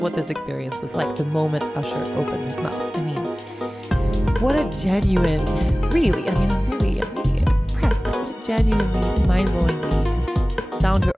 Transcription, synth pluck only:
0.35 B4
0.72 A#4
1.02 B4
1.61 A#4
2.28 G#4
2.58 F#4
2.94 F4
3.16 F4
3.91 C5
4.27 A#4
4.58 C5
5.16 A#4
5.83 G#4
6.13 G4
6.50 A#4
6.72 G#4
7.47 B4
7.83 A#4
8.13 B4
8.72 A#4
9.39 G#4
9.69 F#4
10.06 F4
10.28 F4
11.02 C5

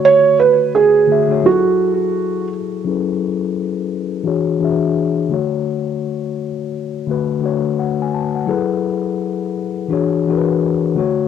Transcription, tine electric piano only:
Already playing: D3 A3 F#4 C#5
1.08 D3 A3 F#4
1.12 E5
1.28 D3 A3 F#4
1.32 C#5
1.43 F#3 E4 G#4
1.48 A4
2.85 F#3 C#4 E4 G#4 A4
2.89 B4
4.23 E3 D4 F#4 G#4
4.28 C#5
4.60 E3 D4 F#4 G#4
4.64 E5
5.29 D3 A3 F#4
5.33 C#5
7.07 D3 A3 F#4
7.11 B4
7.40 D3 A3 F#4
7.46 C#5
7.79 F#5
8.02 G#5
8.14 A5
8.35 F#5
8.46 F#3 E4 G#4 A4
8.51 B4
9.88 E3 D4 F#4 G#4
9.93 C#5
10.27 E3 D4 F#4 G#4
10.32 A#4
10.38 B4
10.95 D3 A3 F#4
11.00 C#5

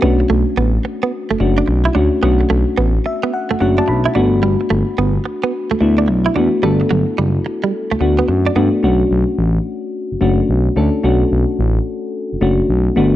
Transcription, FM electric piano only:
0.02 A3 C#4 D4 F#4
1.40 A3 C#4 D4 F#4
1.95 A3 C#4 D4 F#4
2.22 A3 C#4 D4 F#4
3.06 E5
3.34 F#5
3.60 A3 C#4 D4 F#4 F#5
3.79 A5
3.89 B5
4.15 A3 B3 D4 F#4
5.80 A3 B3 D4 E4
6.35 A3 B3 D4 F#4
6.63 A3 B3 D4 A4
8.00 A3 B3 D4 F#4
8.56 A3 B3 D4 F#4
8.83 A3 C#4 D4 F#4
10.21 A3 C#4 D4 F#4
10.76 A3 C#4 D4 A4
11.03 A3 C#4 D4 F#4
12.41 A3 C#4 D4 F#4
12.96 A3 B3 D4 F#4

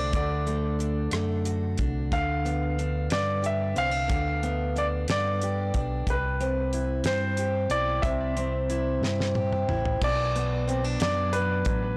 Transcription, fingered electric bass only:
Already playing: C2
0.14 D2
1.12 F#2
1.79 C2
2.12 D2
3.11 G2
3.77 C2
4.09 D2
5.09 G2
5.75 B1
6.07 C2
7.04 G2
7.69 B1
8.03 C2
9.01 G2
9.68 A1
10.01 B1
11.01 F#2
11.66 A1

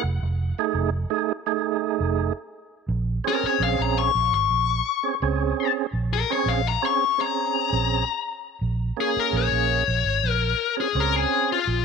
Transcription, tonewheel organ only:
0.59 A3 D#4 G#4
1.10 A3 D#4 G#4
1.46 A3 D#4 G#4
3.24 C4 C#4 G#4
5.03 C4 C#4 G#4
5.22 C4 C#4 G#4
6.30 C4 C#4 G#4
6.82 C4 C#4 G#4
7.18 C4 C#4 G#4
8.97 A#3 C#4 G#4
10.77 C4 C#4 G#4
10.95 C4 C#4 G#4

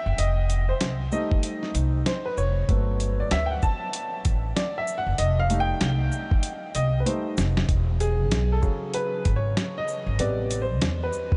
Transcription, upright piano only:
Already playing: E5
0.19 D#5
0.69 C5
1.11 G3 A3 D#4 D#5
2.06 C5
2.25 B4
2.38 C#5
2.69 F#3 A3 B3
3.20 D5
3.32 E5
3.46 G5
3.51 F#5
3.63 A5
4.56 D5
4.78 E5
4.98 F#5
5.18 D#5
5.39 F5
5.49 G3 A3 D#4
5.60 G5
6.75 D#5
7.00 B4
7.05 G3 A3 D#4 C5
8.00 G#4
8.52 A4
8.62 C#3 F#3 G#4
8.94 B4
9.36 C#5
9.78 D#5
10.18 C3 G3 B3 D5
10.62 C5
11.04 B4

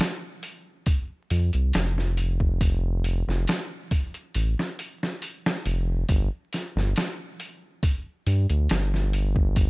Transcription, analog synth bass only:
1.31 F2
1.54 C2
1.75 F1
3.28 F1
4.35 A1
5.66 F1
6.09 G1
6.76 G1
8.27 G2
8.50 D2
8.70 G1

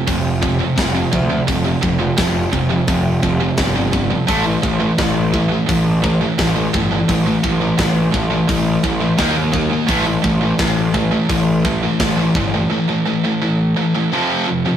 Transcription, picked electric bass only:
0.08 F1
0.78 F1
1.13 D2
1.48 F1
1.83 F1
2.18 F1
2.53 F1
2.89 F1
3.23 F1
3.58 G1
4.29 A1
4.63 A1
4.98 A1
5.69 A1
6.39 A1
6.75 G1
7.10 A1
7.44 A1
7.80 A1
8.15 A1
8.49 A1
8.84 A1
9.19 D#2
9.89 A1
10.24 A1
10.59 A1
11.29 A1
12.01 A1
12.35 G1

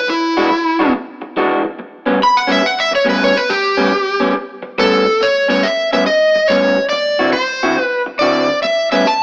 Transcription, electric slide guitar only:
0.10 E4
2.23 B5
2.37 F#5
2.52 E5
2.66 F#5
2.80 E5
2.95 C#5
3.10 B4
3.24 C#5
3.37 B4
3.50 G4
4.79 A4
5.23 C#5
5.50 C#5
5.63 E5
5.93 E5
6.06 D#5
6.48 C#5
6.89 D5
7.33 C5
7.82 B4
8.19 D5
8.63 E5
8.92 E5
9.07 A5

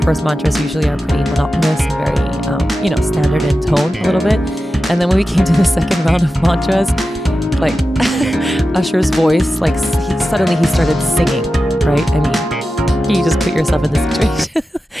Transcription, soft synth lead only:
0.03 C#4
2.17 C#4
2.60 D#4
2.97 F#4
3.67 F4
4.04 D#4
4.31 C#4
6.99 F4
7.26 D#4
7.53 C#4
7.79 C4
8.06 C4
8.33 C#4
8.60 F4
8.86 D#4
11.01 F4
11.28 A#4
11.81 G#4
12.35 G#4
12.62 F4

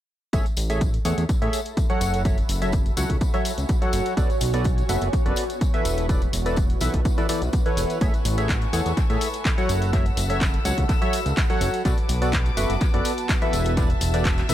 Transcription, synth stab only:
0.33 A3 G#4 A4 C#5 E5
0.70 A3 G#4 A4 C#5 E5
1.05 A3 G#4 A4 C#5 F#5
1.42 A3 G#4 A4 C#5 E5
1.90 F#3 F#4 A4 C#5 F#5
2.25 F#3 F#4 A4 C#5 E5
2.62 F#3 F#4 A4 C#5 E5
2.97 F#3 F#4 A4 C#5 F#5
3.34 F#3 F#4 A4 C#5 E5
3.82 F#3 F#4 A4 C#5 F#5
4.17 B3 F#4 A4 B4 D5
4.54 B3 F#4 A4 B4 D5
4.89 B3 F#4 A4 B4 E5
5.26 B3 F#4 A4 B4 D5
5.74 E3 E4 A4 B4 E5
6.09 E3 E4 A4 B4 D5
6.46 E3 E4 A4 B4 D5
6.81 E3 E4 A4 B4 E5
7.18 E3 E4 A4 B4 D5
7.29 E3 E4 A4 B4 D5
7.66 E3 E4 A4 B4 C#5
8.01 A3 G#4 A4 C#5 E5
8.38 A3 G#4 A4 C#5 E5
8.73 A3 G#4 A4 C#5 F#5
9.10 A3 G#4 A4 C#5 E5
9.58 F#3 F#4 A4 C#5 F#5
9.93 F#3 F#4 A4 C#5 E5
10.30 F#3 F#4 A4 C#5 E5
10.65 F#3 F#4 A4 C#5 F#5
11.02 F#3 F#4 A4 C#5 E5
11.50 F#3 F#4 A4 C#5 F#5
11.85 B3 F#4 A4 B4 D5
12.22 B3 F#4 A4 B4 D5
12.57 B3 F#4 A4 B4 E5
12.94 B3 F#4 A4 B4 D5
13.42 E3 E4 A4 B4 E5
13.77 E3 E4 A4 B4 D5
14.14 E3 E4 A4 B4 D5
14.49 E3 E4 A4 B4 E5

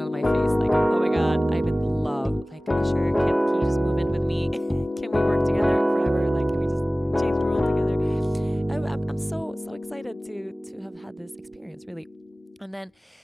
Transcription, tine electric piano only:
Already playing: G#3 B3 D#4 F#4 A#4
0.23 G#3 B3 D#4 F#4 A#4
0.69 G#3 B3 D#4
0.73 F#4 A#4
2.68 G#3 C#4 E4 F#4 B4
3.14 G#3 C#4 E4 F#4
3.19 B4
5.13 G#3 C#4 E4 F#4 B4
5.58 G#3 C#4 E4
5.63 F#4 B4
7.13 G#3 C#4 E4 F#4 B4
7.55 G#3 B3
7.59 D#4 F#4
7.63 A#4

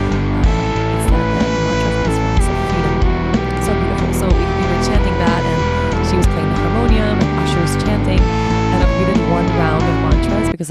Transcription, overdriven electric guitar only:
Already playing: G2 D3 G3 B3 D4
0.43 A2 E3 A3 C#4 E4
0.75 A3 C#4 E4
1.07 E3 A3 C#4 E4
1.40 A2 E3 A3 C#4 E4
1.72 E3 A3 C#4 E4
2.36 E3 G3 B3 E4
2.68 G3 B3 E4
3.00 E3 G3 B3 E4
3.33 E3 G3 B3 E4
3.65 E3 G3 B3 E4
4.29 E3 G3 B3 E4
4.61 G3 B3 E4
4.94 E3 G3 B3 E4
5.26 E3 G3 B3 E4
5.58 E3 G3 B3 E4
6.22 G2 D3 G3 B3 D4
6.55 G3 B3 D4
6.87 D3 G3 B3 D4
7.20 G2 D3 G3 B3 D4
7.52 D3 G3 B3 D4
8.17 A2 E3 A3 C#4 E4
8.49 A3 C#4 E4
8.80 E3 A3 C#4 E4
9.13 A2 E3 A3 C#4 E4
9.46 E3 A3 C#4 E4
10.11 E3 G3 B3 E4
10.44 G3 B3 E4

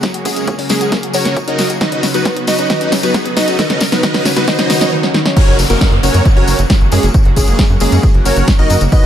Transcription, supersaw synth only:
0.25 G#3 A#3 C#4 G#4
0.70 G#3 A#3 C#4 G#4
1.14 C#4 F#4 A#4 C#5
1.48 D#4 F#4 A#4 D#5
1.81 D#4 F#4 B4 D#5
2.14 B3 D#4 F#4 B4
2.48 D#4 F#4 B4 D#5
2.70 D#4 F#4 B4 D#5
3.03 B3 D#4 F#4 B4
3.37 D#4 F#4 B4 D#5
3.59 D#4 F#4 B4 D#5
3.92 B3 D#4 F#4 B4
4.03 D#4 F#4 B4 D#5
4.37 B3 D#4 F#4 B4
4.48 D#4 F#4 B4 D#5
4.70 D#4 F#4 B4 D#5
5.36 C#4 F#4 A#4 C#5
5.70 A#3 C#4 F#4 A#4
6.03 C#4 F#4 A#4 C#5
6.37 C#4 F#4 A#4 C#5
6.92 G#3 A#3 C#4 G#4
7.36 G#3 A#3 C#4 G#4
7.81 G#3 A#3 C#4 G#4
8.26 C#4 F#4 A#4 C#5
8.59 D#4 F#4 A#4 D#5
8.92 D#4 F#4 B4 D#5

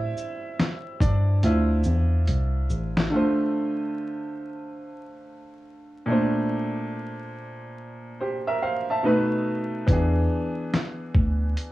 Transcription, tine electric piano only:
Already playing: A2
1.01 G2
1.43 D2
1.86 E2
2.28 C2
2.70 A1
9.88 E2
11.15 D2

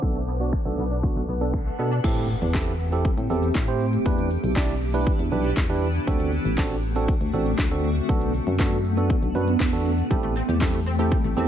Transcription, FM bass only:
0.02 B1
0.65 B1
0.78 B1
1.16 B1
1.28 B1
1.79 B2
2.04 A2
2.42 E2
3.18 A2
3.30 E2
3.55 A2
4.06 E2
4.44 B1
5.19 E2
5.32 B1
5.57 E2
6.07 D2
6.45 A1
7.21 D2
7.33 A1
7.58 D2
8.09 B1
8.47 F#2
9.22 B1
9.35 F#2
9.60 E2
10.11 A1
10.49 E2
11.24 A1
11.37 E2

